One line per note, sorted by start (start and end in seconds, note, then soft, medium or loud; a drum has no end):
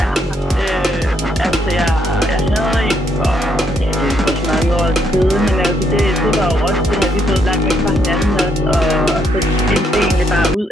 0.00 1.00 F#1 loud
0.00 10.54 D#3 medium
0.00 10.54 B3 medium
0.00 1.86 G#4 medium
0.00 sub drop medium
0.16 snare loud
0.16 closed hi-hat loud
0.16 ride medium
0.33 closed hi-hat medium
0.33 ride medium
0.42 ride soft
0.50 kick loud
0.50 closed hi-hat medium
0.50 ride medium
0.59 snare medium
0.67 closed hi-hat medium
0.67 ride medium
0.85 snare loud
0.85 closed hi-hat loud
0.85 ride medium
0.93 snare soft
0.93 snare medium
1.02 1.52 G#1 loud
1.02 kick loud
1.02 closed hi-hat medium
1.02 ride medium
1.19 closed hi-hat loud
1.19 ride medium
1.36 kick medium
1.36 closed hi-hat medium
1.36 ride medium
1.45 snare medium
1.45 ride soft
1.53 1.86 G#1 loud
1.53 snare loud
1.53 closed hi-hat medium
1.53 open hi-hat medium
1.62 snare medium
1.70 snare soft
1.70 closed hi-hat medium
1.70 ride medium
1.79 snare medium
1.87 2.38 G#1 loud
1.87 4.61 C#4 medium
1.87 kick loud
1.87 closed hi-hat medium
1.87 ride medium
1.96 snare soft
2.05 closed hi-hat medium
2.05 ride medium
2.13 ride soft
2.22 snare loud
2.22 closed hi-hat medium
2.22 ride medium
2.30 snare soft
2.39 3.75 F#1 loud
2.39 closed hi-hat medium
2.39 ride medium
2.47 kick loud
2.56 closed hi-hat medium
2.56 ride medium
2.65 ride soft
2.73 kick loud
2.73 closed hi-hat medium
2.73 ride medium
2.90 snare loud
2.90 closed hi-hat medium
2.90 ride medium
3.07 closed hi-hat medium
3.07 ride medium
3.16 ride soft
3.24 kick loud
3.24 closed hi-hat medium
3.24 ride medium
3.33 snare medium
3.42 closed hi-hat medium
3.42 ride medium
3.59 snare loud
3.59 closed hi-hat medium
3.59 ride medium
3.67 snare soft
3.76 4.60 G#1 loud
3.76 kick loud
3.76 closed hi-hat medium
3.76 ride medium
3.93 closed hi-hat medium
3.93 ride medium
4.10 kick medium
4.10 snare loud
4.10 closed hi-hat medium
4.10 ride medium
4.19 snare medium
4.19 ride soft
4.27 snare loud
4.27 closed hi-hat medium
4.27 ride medium
4.36 snare loud
4.36 ride medium
4.44 snare medium
4.44 closed hi-hat medium
4.44 ride medium
4.49 snare medium
4.49 ride medium
4.53 snare medium
4.53 ride medium
4.57 snare medium
4.57 ride medium
4.62 5.12 G#1 loud
4.62 7.35 G#4 medium
4.62 kick loud
4.62 closed hi-hat medium
4.62 ride medium
4.70 snare soft
4.79 closed hi-hat medium
4.79 ride medium
4.87 ride soft
4.96 snare loud
4.96 closed hi-hat medium
4.96 ride medium
5.05 snare soft
5.13 6.49 F#1 loud
5.13 closed hi-hat medium
5.13 ride medium
5.22 kick loud
5.30 closed hi-hat medium
5.30 ride medium
5.39 ride soft
5.47 kick loud
5.47 closed hi-hat medium
5.47 ride medium
5.65 snare loud
5.65 closed hi-hat medium
5.65 ride medium
5.82 closed hi-hat medium
5.82 ride medium
5.90 ride soft
5.99 kick loud
5.99 closed hi-hat medium
5.99 ride medium
6.08 snare medium
6.16 closed hi-hat medium
6.16 ride medium
6.33 snare loud
6.33 closed hi-hat loud
6.33 ride medium
6.42 snare soft
6.50 7.00 G#1 loud
6.50 kick loud
6.50 closed hi-hat medium
6.50 ride medium
6.67 closed hi-hat loud
6.67 ride medium
6.85 kick medium
6.85 closed hi-hat medium
6.85 ride medium
6.93 snare medium
6.93 ride soft
7.02 7.35 G#1 medium
7.02 snare loud
7.02 closed hi-hat medium
7.02 open hi-hat medium
7.10 snare medium
7.19 snare soft
7.19 closed hi-hat medium
7.19 ride medium
7.28 snare medium
7.36 7.86 G#1 loud
7.36 10.09 F#4 medium
7.36 kick loud
7.36 closed hi-hat medium
7.36 ride medium
7.45 snare soft
7.53 closed hi-hat medium
7.53 ride medium
7.62 ride soft
7.70 snare loud
7.70 closed hi-hat medium
7.70 ride medium
7.79 snare soft
7.87 9.23 F#1 loud
7.87 closed hi-hat medium
7.87 ride medium
7.96 kick loud
8.05 closed hi-hat loud
8.05 ride medium
8.13 ride soft
8.22 kick loud
8.22 closed hi-hat medium
8.22 ride medium
8.30 snare soft
8.39 snare loud
8.39 closed hi-hat medium
8.39 ride medium
8.48 ride soft
8.56 closed hi-hat medium
8.73 kick loud
8.73 closed hi-hat loud
8.73 ride medium
8.73 noise sweep medium
8.82 snare soft
8.82 snare medium
8.90 closed hi-hat medium
8.90 ride medium
9.08 snare loud
9.08 closed hi-hat loud
9.08 ride medium
9.16 snare soft
9.25 kick loud
9.25 closed hi-hat medium
9.25 ride medium
9.42 9.75 G#1 loud
9.42 closed hi-hat loud
9.42 ride medium
9.59 closed hi-hat medium
9.59 ride medium
9.67 snare medium
9.67 ride soft
9.76 snare loud
9.76 closed hi-hat loud
9.76 ride medium
9.85 snare medium
9.93 10.09 G#1 medium
9.93 snare medium
9.93 snare loud
9.93 closed hi-hat medium
9.93 ride medium
10.02 snare medium
10.10 10.54 G#1 loud
10.10 10.54 G#4 medium
10.10 kick loud
10.10 closed hi-hat loud
10.10 crash medium
10.10 ride medium
10.19 snare soft
10.27 closed hi-hat medium
10.27 ride medium
10.36 ride soft
10.45 snare loud
10.45 closed hi-hat loud
10.45 ride medium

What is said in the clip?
jeg. Okay. Øh, altså, jeg, jeg havde en for, ja, det er jo også mange år siden, men altså, det, det var jo også, det her, vi boede langt væk fra hinanden også, og, og så endte det egentlig bare ud.